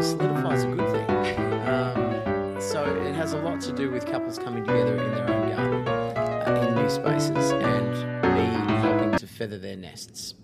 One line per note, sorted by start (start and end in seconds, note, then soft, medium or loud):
0.20 0.34 D3 medium
0.20 0.38 F#4 medium
0.35 0.49 C3 medium
0.50 0.68 B2 medium
0.50 0.68 G4 medium
0.79 0.97 A2 medium
0.79 0.93 B4 medium
0.94 1.08 A4 medium
1.09 1.26 G2 medium
1.09 1.27 F#4 medium
1.09 1.65 B4 medium
1.37 1.55 A2 medium
1.37 1.51 G4 medium
1.52 1.66 A4 medium
1.66 1.85 B2 medium
1.66 1.85 G4 medium
1.66 1.85 E5 medium
1.95 2.14 A2 medium
1.95 2.14 F#4 medium
1.95 2.10 D5 medium
2.11 2.83 C#5 medium
2.26 2.84 G2 medium
2.26 2.44 G4 medium
2.56 2.70 B4 medium
2.71 2.85 A4 medium
2.85 4.34 F#2 medium
2.85 3.00 A#4 medium
2.85 4.34 C#5 medium
3.00 3.15 F#4 medium
3.16 3.31 E4 medium
3.31 3.46 D4 medium
3.46 3.61 C#4 medium
3.62 3.77 B3 medium
3.77 3.92 C#4 soft
3.92 4.07 D4 medium
4.07 4.26 E4 medium
4.37 4.52 F#4 medium
4.53 4.68 G4 medium
4.68 5.27 B2 medium
4.68 5.27 D4 medium
4.68 4.87 B4 loud
4.98 5.13 C#5 medium
5.13 5.28 D5 medium
5.27 5.46 A2 medium
5.27 5.42 E4 medium
5.27 5.46 C#5 medium
5.43 5.58 F#4 medium
5.58 5.76 B2 medium
5.58 5.72 G4 medium
5.58 5.76 B4 medium
5.72 5.87 A4 medium
5.86 6.05 A#2 medium
5.86 6.05 A#4 medium
5.86 6.05 C#5 loud
6.16 6.35 A#2 medium
6.16 6.35 G#4 medium
6.16 6.31 E5 medium
6.31 6.46 D#5 medium
6.46 6.65 B2 medium
6.46 7.04 F#4 medium
6.46 6.61 D5 loud
6.62 6.76 C#5 medium
6.76 6.95 C#3 medium
6.76 6.95 B4 medium
7.06 7.24 D3 medium
7.06 7.63 E4 medium
7.06 7.24 A4 medium
7.35 7.54 C#3 medium
7.35 7.50 B4 medium
7.50 7.64 C#5 loud
7.64 8.22 B2 medium
7.64 8.22 D4 medium
7.64 8.22 D5 loud
8.23 8.42 F#2 loud
8.23 8.81 F#4 medium
8.23 8.30 A4 medium
8.31 8.38 G#4 medium
8.38 8.82 A4 medium
8.54 8.69 G#2 medium
8.68 8.83 A2 loud
8.83 9.02 G#2 medium
8.83 9.18 E4 medium
8.83 8.98 B4 medium
8.98 9.12 C#5 medium
9.13 9.18 F#2 loud
9.13 9.18 D5 medium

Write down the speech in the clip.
Solidify is a good thing. Um, so it has a lot to do with couples coming together in their own garden, Okay. Mm-hmm. uh, in new spaces, and me helping to feather their nests.